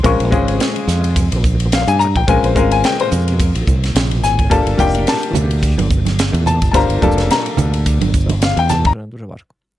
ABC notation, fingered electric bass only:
X:1
M:4/4
L:1/16
Q:"Swing 16ths" 1/4=108
K:Gdor
V:1 name="Fingered electric bass" clef=bass
B,,, B,,, _A,,,2 z2 F,,3 B,,,4 G,,2 B,,, | B,,, B,,, _A,,,2 z2 F,,3 B,,, C,,2 B,,,2 A,,,2 | G,,, G,,, F,,,2 z2 D,,3 G,,,4 E,,2 G,,, | G,,, G,,, F,,,2 z2 D,,3 G,,,4 E,,2 G,,, |]